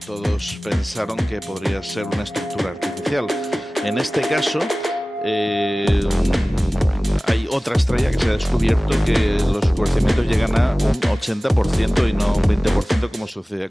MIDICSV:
0, 0, Header, 1, 4, 480
1, 0, Start_track
1, 0, Key_signature, -4, "minor"
1, 0, Tempo, 468750
1, 254, Time_signature, 4, 2, 24, 8
1, 13619, End_track
2, 0, Start_track
2, 0, Title_t, "Analog synth pad"
2, 0, Program_c, 0, 89
2, 0, Note_on_c, 0, 53, 82
2, 0, Note_on_c, 0, 60, 76
2, 0, Note_on_c, 0, 68, 76
2, 0, Note_on_c, 0, 77, 93
2, 5974, Note_off_c, 0, 53, 0
2, 5974, Note_off_c, 0, 60, 0
2, 5974, Note_off_c, 0, 68, 0
2, 5974, Note_off_c, 0, 77, 0
2, 6015, Note_on_c, 0, 68, 87
2, 6015, Note_on_c, 0, 72, 77
2, 6015, Note_on_c, 0, 77, 96
2, 13619, Note_off_c, 0, 68, 0
2, 13619, Note_off_c, 0, 72, 0
2, 13619, Note_off_c, 0, 77, 0
2, 13619, End_track
3, 0, Start_track
3, 0, Title_t, "Wobble bass"
3, 0, Program_c, 1, 39
3, 6014, Note_on_c, 1, 29, 97
3, 6138, Note_off_c, 1, 29, 0
3, 6161, Note_on_c, 1, 29, 95
3, 6479, Note_off_c, 1, 29, 0
3, 6494, Note_on_c, 1, 27, 98
3, 6618, Note_off_c, 1, 27, 0
3, 6641, Note_on_c, 1, 29, 97
3, 6858, Note_off_c, 1, 29, 0
3, 6881, Note_on_c, 1, 29, 96
3, 6959, Note_off_c, 1, 29, 0
3, 6974, Note_on_c, 1, 31, 102
3, 7338, Note_off_c, 1, 31, 0
3, 8081, Note_on_c, 1, 29, 100
3, 8399, Note_off_c, 1, 29, 0
3, 8415, Note_on_c, 1, 27, 101
3, 8538, Note_off_c, 1, 27, 0
3, 8561, Note_on_c, 1, 29, 97
3, 8778, Note_off_c, 1, 29, 0
3, 8802, Note_on_c, 1, 29, 94
3, 8880, Note_off_c, 1, 29, 0
3, 8894, Note_on_c, 1, 32, 102
3, 9258, Note_off_c, 1, 32, 0
3, 9282, Note_on_c, 1, 29, 98
3, 9738, Note_off_c, 1, 29, 0
3, 9855, Note_on_c, 1, 29, 97
3, 9978, Note_off_c, 1, 29, 0
3, 10001, Note_on_c, 1, 29, 95
3, 10319, Note_off_c, 1, 29, 0
3, 10334, Note_on_c, 1, 27, 98
3, 10458, Note_off_c, 1, 27, 0
3, 10481, Note_on_c, 1, 29, 97
3, 10698, Note_off_c, 1, 29, 0
3, 10721, Note_on_c, 1, 29, 98
3, 10799, Note_off_c, 1, 29, 0
3, 10815, Note_on_c, 1, 31, 102
3, 11178, Note_off_c, 1, 31, 0
3, 11921, Note_on_c, 1, 29, 96
3, 12239, Note_off_c, 1, 29, 0
3, 12254, Note_on_c, 1, 27, 100
3, 12378, Note_off_c, 1, 27, 0
3, 12400, Note_on_c, 1, 29, 95
3, 12617, Note_off_c, 1, 29, 0
3, 12641, Note_on_c, 1, 29, 97
3, 12719, Note_off_c, 1, 29, 0
3, 12734, Note_on_c, 1, 29, 99
3, 12960, Note_off_c, 1, 29, 0
3, 12974, Note_on_c, 1, 29, 99
3, 13098, Note_off_c, 1, 29, 0
3, 13619, End_track
4, 0, Start_track
4, 0, Title_t, "Drums"
4, 14, Note_on_c, 9, 46, 92
4, 19, Note_on_c, 9, 82, 77
4, 117, Note_off_c, 9, 46, 0
4, 122, Note_off_c, 9, 82, 0
4, 166, Note_on_c, 9, 82, 44
4, 254, Note_on_c, 9, 38, 58
4, 254, Note_on_c, 9, 42, 67
4, 255, Note_on_c, 9, 36, 120
4, 259, Note_off_c, 9, 82, 0
4, 259, Note_on_c, 9, 82, 31
4, 357, Note_off_c, 9, 36, 0
4, 357, Note_off_c, 9, 38, 0
4, 357, Note_off_c, 9, 42, 0
4, 362, Note_off_c, 9, 82, 0
4, 401, Note_on_c, 9, 42, 52
4, 494, Note_on_c, 9, 46, 111
4, 499, Note_on_c, 9, 82, 73
4, 504, Note_off_c, 9, 42, 0
4, 597, Note_off_c, 9, 46, 0
4, 601, Note_off_c, 9, 82, 0
4, 642, Note_on_c, 9, 42, 51
4, 647, Note_on_c, 9, 82, 43
4, 734, Note_off_c, 9, 42, 0
4, 734, Note_on_c, 9, 38, 63
4, 734, Note_on_c, 9, 42, 65
4, 735, Note_on_c, 9, 36, 107
4, 739, Note_off_c, 9, 82, 0
4, 739, Note_on_c, 9, 82, 32
4, 837, Note_off_c, 9, 36, 0
4, 837, Note_off_c, 9, 38, 0
4, 837, Note_off_c, 9, 42, 0
4, 842, Note_off_c, 9, 82, 0
4, 974, Note_on_c, 9, 46, 90
4, 979, Note_on_c, 9, 82, 74
4, 1077, Note_off_c, 9, 46, 0
4, 1082, Note_off_c, 9, 82, 0
4, 1122, Note_on_c, 9, 42, 51
4, 1127, Note_on_c, 9, 82, 43
4, 1215, Note_off_c, 9, 42, 0
4, 1215, Note_on_c, 9, 36, 120
4, 1215, Note_on_c, 9, 38, 66
4, 1215, Note_on_c, 9, 42, 66
4, 1219, Note_off_c, 9, 82, 0
4, 1219, Note_on_c, 9, 82, 31
4, 1317, Note_off_c, 9, 36, 0
4, 1317, Note_off_c, 9, 38, 0
4, 1317, Note_off_c, 9, 42, 0
4, 1322, Note_off_c, 9, 82, 0
4, 1454, Note_on_c, 9, 46, 108
4, 1459, Note_on_c, 9, 82, 74
4, 1557, Note_off_c, 9, 46, 0
4, 1562, Note_off_c, 9, 82, 0
4, 1602, Note_on_c, 9, 42, 55
4, 1606, Note_on_c, 9, 82, 44
4, 1695, Note_off_c, 9, 42, 0
4, 1695, Note_on_c, 9, 36, 108
4, 1695, Note_on_c, 9, 38, 68
4, 1695, Note_on_c, 9, 42, 64
4, 1699, Note_off_c, 9, 82, 0
4, 1699, Note_on_c, 9, 82, 32
4, 1797, Note_off_c, 9, 36, 0
4, 1797, Note_off_c, 9, 38, 0
4, 1797, Note_off_c, 9, 42, 0
4, 1802, Note_off_c, 9, 82, 0
4, 1935, Note_on_c, 9, 46, 94
4, 1940, Note_on_c, 9, 82, 77
4, 2037, Note_off_c, 9, 46, 0
4, 2042, Note_off_c, 9, 82, 0
4, 2087, Note_on_c, 9, 82, 42
4, 2175, Note_on_c, 9, 36, 125
4, 2175, Note_on_c, 9, 38, 75
4, 2175, Note_on_c, 9, 42, 62
4, 2180, Note_off_c, 9, 82, 0
4, 2180, Note_on_c, 9, 82, 31
4, 2277, Note_off_c, 9, 36, 0
4, 2277, Note_off_c, 9, 38, 0
4, 2277, Note_off_c, 9, 42, 0
4, 2282, Note_off_c, 9, 82, 0
4, 2322, Note_on_c, 9, 42, 52
4, 2414, Note_on_c, 9, 38, 76
4, 2414, Note_on_c, 9, 46, 110
4, 2420, Note_on_c, 9, 82, 77
4, 2424, Note_off_c, 9, 42, 0
4, 2517, Note_off_c, 9, 38, 0
4, 2517, Note_off_c, 9, 46, 0
4, 2522, Note_off_c, 9, 82, 0
4, 2562, Note_on_c, 9, 42, 52
4, 2567, Note_on_c, 9, 82, 43
4, 2654, Note_on_c, 9, 36, 112
4, 2655, Note_off_c, 9, 42, 0
4, 2655, Note_on_c, 9, 38, 80
4, 2655, Note_on_c, 9, 42, 64
4, 2660, Note_off_c, 9, 82, 0
4, 2660, Note_on_c, 9, 82, 32
4, 2757, Note_off_c, 9, 36, 0
4, 2757, Note_off_c, 9, 38, 0
4, 2757, Note_off_c, 9, 42, 0
4, 2762, Note_off_c, 9, 82, 0
4, 2895, Note_on_c, 9, 38, 80
4, 2895, Note_on_c, 9, 46, 95
4, 2900, Note_on_c, 9, 82, 73
4, 2997, Note_off_c, 9, 38, 0
4, 2997, Note_off_c, 9, 46, 0
4, 3002, Note_off_c, 9, 82, 0
4, 3041, Note_on_c, 9, 42, 53
4, 3047, Note_on_c, 9, 82, 42
4, 3134, Note_on_c, 9, 36, 126
4, 3135, Note_off_c, 9, 42, 0
4, 3135, Note_on_c, 9, 38, 82
4, 3135, Note_on_c, 9, 42, 65
4, 3140, Note_off_c, 9, 82, 0
4, 3140, Note_on_c, 9, 82, 32
4, 3237, Note_off_c, 9, 36, 0
4, 3237, Note_off_c, 9, 38, 0
4, 3237, Note_off_c, 9, 42, 0
4, 3242, Note_off_c, 9, 82, 0
4, 3375, Note_on_c, 9, 38, 86
4, 3375, Note_on_c, 9, 46, 112
4, 3380, Note_on_c, 9, 82, 75
4, 3477, Note_off_c, 9, 38, 0
4, 3477, Note_off_c, 9, 46, 0
4, 3482, Note_off_c, 9, 82, 0
4, 3522, Note_on_c, 9, 42, 52
4, 3526, Note_on_c, 9, 82, 44
4, 3614, Note_off_c, 9, 42, 0
4, 3614, Note_on_c, 9, 36, 109
4, 3614, Note_on_c, 9, 38, 87
4, 3614, Note_on_c, 9, 42, 64
4, 3619, Note_off_c, 9, 82, 0
4, 3619, Note_on_c, 9, 82, 31
4, 3717, Note_off_c, 9, 36, 0
4, 3717, Note_off_c, 9, 38, 0
4, 3717, Note_off_c, 9, 42, 0
4, 3722, Note_off_c, 9, 82, 0
4, 3854, Note_on_c, 9, 38, 91
4, 3854, Note_on_c, 9, 46, 96
4, 3859, Note_on_c, 9, 82, 74
4, 3957, Note_off_c, 9, 38, 0
4, 3957, Note_off_c, 9, 46, 0
4, 3962, Note_off_c, 9, 82, 0
4, 4006, Note_on_c, 9, 82, 42
4, 4094, Note_on_c, 9, 36, 127
4, 4094, Note_on_c, 9, 38, 91
4, 4094, Note_on_c, 9, 42, 64
4, 4099, Note_off_c, 9, 82, 0
4, 4099, Note_on_c, 9, 82, 33
4, 4197, Note_off_c, 9, 36, 0
4, 4197, Note_off_c, 9, 38, 0
4, 4197, Note_off_c, 9, 42, 0
4, 4202, Note_off_c, 9, 82, 0
4, 4241, Note_on_c, 9, 38, 85
4, 4241, Note_on_c, 9, 42, 52
4, 4334, Note_off_c, 9, 38, 0
4, 4334, Note_on_c, 9, 38, 93
4, 4334, Note_on_c, 9, 46, 114
4, 4339, Note_on_c, 9, 82, 78
4, 4344, Note_off_c, 9, 42, 0
4, 4436, Note_off_c, 9, 38, 0
4, 4436, Note_off_c, 9, 46, 0
4, 4441, Note_off_c, 9, 82, 0
4, 4481, Note_on_c, 9, 38, 83
4, 4481, Note_on_c, 9, 42, 52
4, 4486, Note_on_c, 9, 82, 43
4, 4574, Note_off_c, 9, 38, 0
4, 4574, Note_off_c, 9, 42, 0
4, 4574, Note_on_c, 9, 36, 111
4, 4574, Note_on_c, 9, 38, 95
4, 4574, Note_on_c, 9, 42, 64
4, 4579, Note_off_c, 9, 82, 0
4, 4579, Note_on_c, 9, 82, 33
4, 4676, Note_off_c, 9, 38, 0
4, 4676, Note_off_c, 9, 42, 0
4, 4677, Note_off_c, 9, 36, 0
4, 4681, Note_off_c, 9, 82, 0
4, 4721, Note_on_c, 9, 38, 87
4, 4814, Note_off_c, 9, 38, 0
4, 4814, Note_on_c, 9, 38, 101
4, 4814, Note_on_c, 9, 46, 97
4, 4819, Note_on_c, 9, 82, 76
4, 4916, Note_off_c, 9, 38, 0
4, 4916, Note_off_c, 9, 46, 0
4, 4921, Note_off_c, 9, 82, 0
4, 4961, Note_on_c, 9, 38, 92
4, 4961, Note_on_c, 9, 42, 51
4, 4966, Note_on_c, 9, 82, 44
4, 5063, Note_off_c, 9, 38, 0
4, 5063, Note_off_c, 9, 42, 0
4, 5068, Note_off_c, 9, 82, 0
4, 6014, Note_on_c, 9, 36, 119
4, 6014, Note_on_c, 9, 42, 70
4, 6014, Note_on_c, 9, 51, 53
4, 6019, Note_on_c, 9, 82, 34
4, 6116, Note_off_c, 9, 42, 0
4, 6116, Note_off_c, 9, 51, 0
4, 6117, Note_off_c, 9, 36, 0
4, 6121, Note_off_c, 9, 82, 0
4, 6161, Note_on_c, 9, 42, 56
4, 6254, Note_on_c, 9, 46, 106
4, 6254, Note_on_c, 9, 51, 78
4, 6259, Note_on_c, 9, 82, 80
4, 6264, Note_off_c, 9, 42, 0
4, 6356, Note_off_c, 9, 46, 0
4, 6356, Note_off_c, 9, 51, 0
4, 6361, Note_off_c, 9, 82, 0
4, 6401, Note_on_c, 9, 42, 58
4, 6406, Note_on_c, 9, 82, 46
4, 6494, Note_off_c, 9, 42, 0
4, 6494, Note_on_c, 9, 36, 120
4, 6494, Note_on_c, 9, 38, 127
4, 6494, Note_on_c, 9, 42, 71
4, 6494, Note_on_c, 9, 51, 55
4, 6499, Note_off_c, 9, 82, 0
4, 6499, Note_on_c, 9, 82, 33
4, 6596, Note_off_c, 9, 42, 0
4, 6596, Note_off_c, 9, 51, 0
4, 6597, Note_off_c, 9, 36, 0
4, 6597, Note_off_c, 9, 38, 0
4, 6601, Note_off_c, 9, 82, 0
4, 6734, Note_on_c, 9, 36, 63
4, 6734, Note_on_c, 9, 46, 93
4, 6734, Note_on_c, 9, 51, 73
4, 6739, Note_on_c, 9, 82, 80
4, 6836, Note_off_c, 9, 46, 0
4, 6836, Note_off_c, 9, 51, 0
4, 6837, Note_off_c, 9, 36, 0
4, 6841, Note_off_c, 9, 82, 0
4, 6881, Note_on_c, 9, 42, 57
4, 6886, Note_on_c, 9, 82, 46
4, 6974, Note_off_c, 9, 42, 0
4, 6974, Note_on_c, 9, 36, 118
4, 6974, Note_on_c, 9, 42, 70
4, 6974, Note_on_c, 9, 51, 56
4, 6979, Note_off_c, 9, 82, 0
4, 6979, Note_on_c, 9, 82, 35
4, 7076, Note_off_c, 9, 42, 0
4, 7076, Note_off_c, 9, 51, 0
4, 7077, Note_off_c, 9, 36, 0
4, 7081, Note_off_c, 9, 82, 0
4, 7214, Note_on_c, 9, 46, 107
4, 7214, Note_on_c, 9, 51, 76
4, 7219, Note_on_c, 9, 82, 81
4, 7317, Note_off_c, 9, 46, 0
4, 7317, Note_off_c, 9, 51, 0
4, 7321, Note_off_c, 9, 82, 0
4, 7361, Note_on_c, 9, 42, 57
4, 7366, Note_on_c, 9, 82, 47
4, 7454, Note_off_c, 9, 42, 0
4, 7454, Note_on_c, 9, 36, 120
4, 7454, Note_on_c, 9, 42, 69
4, 7454, Note_on_c, 9, 51, 53
4, 7455, Note_on_c, 9, 38, 123
4, 7459, Note_off_c, 9, 82, 0
4, 7459, Note_on_c, 9, 82, 34
4, 7557, Note_off_c, 9, 36, 0
4, 7557, Note_off_c, 9, 38, 0
4, 7557, Note_off_c, 9, 42, 0
4, 7557, Note_off_c, 9, 51, 0
4, 7562, Note_off_c, 9, 82, 0
4, 7694, Note_on_c, 9, 46, 94
4, 7694, Note_on_c, 9, 51, 75
4, 7699, Note_on_c, 9, 82, 80
4, 7796, Note_off_c, 9, 46, 0
4, 7796, Note_off_c, 9, 51, 0
4, 7801, Note_off_c, 9, 82, 0
4, 7847, Note_on_c, 9, 82, 45
4, 7934, Note_on_c, 9, 36, 126
4, 7934, Note_on_c, 9, 42, 66
4, 7934, Note_on_c, 9, 51, 54
4, 7939, Note_off_c, 9, 82, 0
4, 7939, Note_on_c, 9, 82, 33
4, 8037, Note_off_c, 9, 36, 0
4, 8037, Note_off_c, 9, 42, 0
4, 8037, Note_off_c, 9, 51, 0
4, 8042, Note_off_c, 9, 82, 0
4, 8081, Note_on_c, 9, 42, 55
4, 8174, Note_on_c, 9, 36, 65
4, 8175, Note_on_c, 9, 46, 117
4, 8175, Note_on_c, 9, 51, 76
4, 8180, Note_on_c, 9, 82, 79
4, 8184, Note_off_c, 9, 42, 0
4, 8277, Note_off_c, 9, 36, 0
4, 8277, Note_off_c, 9, 46, 0
4, 8277, Note_off_c, 9, 51, 0
4, 8282, Note_off_c, 9, 82, 0
4, 8322, Note_on_c, 9, 42, 55
4, 8327, Note_on_c, 9, 82, 45
4, 8415, Note_off_c, 9, 42, 0
4, 8415, Note_on_c, 9, 36, 127
4, 8415, Note_on_c, 9, 38, 127
4, 8415, Note_on_c, 9, 42, 67
4, 8415, Note_on_c, 9, 51, 54
4, 8420, Note_off_c, 9, 82, 0
4, 8420, Note_on_c, 9, 82, 32
4, 8517, Note_off_c, 9, 36, 0
4, 8517, Note_off_c, 9, 42, 0
4, 8517, Note_off_c, 9, 51, 0
4, 8518, Note_off_c, 9, 38, 0
4, 8522, Note_off_c, 9, 82, 0
4, 8654, Note_on_c, 9, 46, 96
4, 8654, Note_on_c, 9, 51, 77
4, 8659, Note_on_c, 9, 82, 76
4, 8757, Note_off_c, 9, 46, 0
4, 8757, Note_off_c, 9, 51, 0
4, 8762, Note_off_c, 9, 82, 0
4, 8802, Note_on_c, 9, 42, 56
4, 8807, Note_on_c, 9, 82, 45
4, 8894, Note_on_c, 9, 36, 127
4, 8895, Note_off_c, 9, 42, 0
4, 8895, Note_on_c, 9, 42, 70
4, 8895, Note_on_c, 9, 51, 55
4, 8900, Note_off_c, 9, 82, 0
4, 8900, Note_on_c, 9, 82, 33
4, 8997, Note_off_c, 9, 36, 0
4, 8997, Note_off_c, 9, 42, 0
4, 8997, Note_off_c, 9, 51, 0
4, 9002, Note_off_c, 9, 82, 0
4, 9135, Note_on_c, 9, 38, 67
4, 9135, Note_on_c, 9, 46, 111
4, 9135, Note_on_c, 9, 51, 79
4, 9140, Note_on_c, 9, 82, 78
4, 9237, Note_off_c, 9, 46, 0
4, 9237, Note_off_c, 9, 51, 0
4, 9238, Note_off_c, 9, 38, 0
4, 9242, Note_off_c, 9, 82, 0
4, 9282, Note_on_c, 9, 42, 54
4, 9287, Note_on_c, 9, 82, 44
4, 9375, Note_off_c, 9, 42, 0
4, 9375, Note_on_c, 9, 36, 124
4, 9375, Note_on_c, 9, 42, 68
4, 9375, Note_on_c, 9, 51, 53
4, 9376, Note_on_c, 9, 38, 125
4, 9380, Note_off_c, 9, 82, 0
4, 9380, Note_on_c, 9, 82, 33
4, 9477, Note_off_c, 9, 36, 0
4, 9477, Note_off_c, 9, 42, 0
4, 9477, Note_off_c, 9, 51, 0
4, 9478, Note_off_c, 9, 38, 0
4, 9482, Note_off_c, 9, 82, 0
4, 9614, Note_on_c, 9, 46, 99
4, 9614, Note_on_c, 9, 51, 77
4, 9619, Note_on_c, 9, 82, 77
4, 9717, Note_off_c, 9, 46, 0
4, 9717, Note_off_c, 9, 51, 0
4, 9722, Note_off_c, 9, 82, 0
4, 9767, Note_on_c, 9, 82, 43
4, 9854, Note_on_c, 9, 42, 66
4, 9854, Note_on_c, 9, 51, 57
4, 9855, Note_on_c, 9, 36, 127
4, 9859, Note_off_c, 9, 82, 0
4, 9859, Note_on_c, 9, 82, 33
4, 9957, Note_off_c, 9, 36, 0
4, 9957, Note_off_c, 9, 42, 0
4, 9957, Note_off_c, 9, 51, 0
4, 9962, Note_off_c, 9, 82, 0
4, 10002, Note_on_c, 9, 42, 52
4, 10094, Note_on_c, 9, 46, 113
4, 10094, Note_on_c, 9, 51, 82
4, 10099, Note_on_c, 9, 82, 77
4, 10104, Note_off_c, 9, 42, 0
4, 10197, Note_off_c, 9, 46, 0
4, 10197, Note_off_c, 9, 51, 0
4, 10202, Note_off_c, 9, 82, 0
4, 10242, Note_on_c, 9, 42, 53
4, 10247, Note_on_c, 9, 82, 44
4, 10335, Note_off_c, 9, 42, 0
4, 10335, Note_on_c, 9, 36, 125
4, 10335, Note_on_c, 9, 38, 124
4, 10335, Note_on_c, 9, 42, 66
4, 10335, Note_on_c, 9, 51, 56
4, 10340, Note_off_c, 9, 82, 0
4, 10340, Note_on_c, 9, 82, 33
4, 10437, Note_off_c, 9, 36, 0
4, 10437, Note_off_c, 9, 42, 0
4, 10437, Note_off_c, 9, 51, 0
4, 10438, Note_off_c, 9, 38, 0
4, 10442, Note_off_c, 9, 82, 0
4, 10575, Note_on_c, 9, 36, 63
4, 10575, Note_on_c, 9, 46, 98
4, 10575, Note_on_c, 9, 51, 78
4, 10579, Note_on_c, 9, 82, 76
4, 10677, Note_off_c, 9, 36, 0
4, 10677, Note_off_c, 9, 46, 0
4, 10677, Note_off_c, 9, 51, 0
4, 10682, Note_off_c, 9, 82, 0
4, 10722, Note_on_c, 9, 42, 53
4, 10727, Note_on_c, 9, 82, 44
4, 10814, Note_on_c, 9, 36, 127
4, 10815, Note_off_c, 9, 42, 0
4, 10815, Note_on_c, 9, 42, 66
4, 10815, Note_on_c, 9, 51, 57
4, 10820, Note_off_c, 9, 82, 0
4, 10820, Note_on_c, 9, 82, 33
4, 10917, Note_off_c, 9, 36, 0
4, 10917, Note_off_c, 9, 42, 0
4, 10917, Note_off_c, 9, 51, 0
4, 10922, Note_off_c, 9, 82, 0
4, 11055, Note_on_c, 9, 46, 115
4, 11055, Note_on_c, 9, 51, 82
4, 11060, Note_on_c, 9, 82, 77
4, 11157, Note_off_c, 9, 46, 0
4, 11157, Note_off_c, 9, 51, 0
4, 11162, Note_off_c, 9, 82, 0
4, 11202, Note_on_c, 9, 42, 54
4, 11207, Note_on_c, 9, 82, 43
4, 11295, Note_off_c, 9, 42, 0
4, 11295, Note_on_c, 9, 36, 125
4, 11295, Note_on_c, 9, 38, 122
4, 11295, Note_on_c, 9, 42, 63
4, 11295, Note_on_c, 9, 51, 55
4, 11300, Note_off_c, 9, 82, 0
4, 11300, Note_on_c, 9, 82, 33
4, 11397, Note_off_c, 9, 36, 0
4, 11397, Note_off_c, 9, 42, 0
4, 11397, Note_off_c, 9, 51, 0
4, 11398, Note_off_c, 9, 38, 0
4, 11402, Note_off_c, 9, 82, 0
4, 11535, Note_on_c, 9, 46, 99
4, 11535, Note_on_c, 9, 51, 78
4, 11539, Note_on_c, 9, 82, 75
4, 11637, Note_off_c, 9, 46, 0
4, 11637, Note_off_c, 9, 51, 0
4, 11642, Note_off_c, 9, 82, 0
4, 11687, Note_on_c, 9, 82, 44
4, 11774, Note_on_c, 9, 36, 125
4, 11775, Note_on_c, 9, 42, 64
4, 11775, Note_on_c, 9, 51, 59
4, 11780, Note_off_c, 9, 82, 0
4, 11780, Note_on_c, 9, 82, 33
4, 11877, Note_off_c, 9, 36, 0
4, 11877, Note_off_c, 9, 42, 0
4, 11877, Note_off_c, 9, 51, 0
4, 11882, Note_off_c, 9, 82, 0
4, 11922, Note_on_c, 9, 42, 53
4, 12014, Note_on_c, 9, 36, 66
4, 12014, Note_on_c, 9, 46, 112
4, 12014, Note_on_c, 9, 51, 83
4, 12019, Note_on_c, 9, 82, 81
4, 12024, Note_off_c, 9, 42, 0
4, 12117, Note_off_c, 9, 36, 0
4, 12117, Note_off_c, 9, 46, 0
4, 12117, Note_off_c, 9, 51, 0
4, 12122, Note_off_c, 9, 82, 0
4, 12162, Note_on_c, 9, 42, 51
4, 12167, Note_on_c, 9, 82, 45
4, 12254, Note_off_c, 9, 42, 0
4, 12254, Note_on_c, 9, 36, 123
4, 12254, Note_on_c, 9, 42, 63
4, 12254, Note_on_c, 9, 51, 58
4, 12255, Note_on_c, 9, 38, 120
4, 12259, Note_off_c, 9, 82, 0
4, 12259, Note_on_c, 9, 82, 33
4, 12357, Note_off_c, 9, 36, 0
4, 12357, Note_off_c, 9, 38, 0
4, 12357, Note_off_c, 9, 42, 0
4, 12357, Note_off_c, 9, 51, 0
4, 12362, Note_off_c, 9, 82, 0
4, 12494, Note_on_c, 9, 46, 98
4, 12494, Note_on_c, 9, 51, 79
4, 12499, Note_on_c, 9, 82, 75
4, 12597, Note_off_c, 9, 46, 0
4, 12597, Note_off_c, 9, 51, 0
4, 12602, Note_off_c, 9, 82, 0
4, 12641, Note_on_c, 9, 42, 51
4, 12646, Note_on_c, 9, 82, 45
4, 12734, Note_off_c, 9, 42, 0
4, 12734, Note_on_c, 9, 36, 125
4, 12734, Note_on_c, 9, 42, 63
4, 12734, Note_on_c, 9, 51, 59
4, 12739, Note_off_c, 9, 82, 0
4, 12739, Note_on_c, 9, 82, 34
4, 12836, Note_off_c, 9, 42, 0
4, 12836, Note_off_c, 9, 51, 0
4, 12837, Note_off_c, 9, 36, 0
4, 12841, Note_off_c, 9, 82, 0
4, 12974, Note_on_c, 9, 38, 62
4, 12974, Note_on_c, 9, 46, 114
4, 12974, Note_on_c, 9, 51, 82
4, 12979, Note_on_c, 9, 82, 77
4, 13076, Note_off_c, 9, 46, 0
4, 13076, Note_off_c, 9, 51, 0
4, 13077, Note_off_c, 9, 38, 0
4, 13081, Note_off_c, 9, 82, 0
4, 13121, Note_on_c, 9, 42, 52
4, 13126, Note_on_c, 9, 82, 46
4, 13214, Note_off_c, 9, 42, 0
4, 13214, Note_on_c, 9, 36, 122
4, 13214, Note_on_c, 9, 42, 63
4, 13214, Note_on_c, 9, 51, 58
4, 13215, Note_on_c, 9, 38, 119
4, 13219, Note_off_c, 9, 82, 0
4, 13219, Note_on_c, 9, 82, 32
4, 13316, Note_off_c, 9, 42, 0
4, 13316, Note_off_c, 9, 51, 0
4, 13317, Note_off_c, 9, 36, 0
4, 13317, Note_off_c, 9, 38, 0
4, 13321, Note_off_c, 9, 82, 0
4, 13454, Note_on_c, 9, 46, 99
4, 13454, Note_on_c, 9, 51, 80
4, 13459, Note_on_c, 9, 82, 78
4, 13556, Note_off_c, 9, 46, 0
4, 13556, Note_off_c, 9, 51, 0
4, 13561, Note_off_c, 9, 82, 0
4, 13619, End_track
0, 0, End_of_file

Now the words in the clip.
todos pensaron que podría ser una estructura artificial. En este caso, eh, hay otra estrella que se ha descubierto que los oscurecimientos llegan a un 80% y no a un 20% como sucedía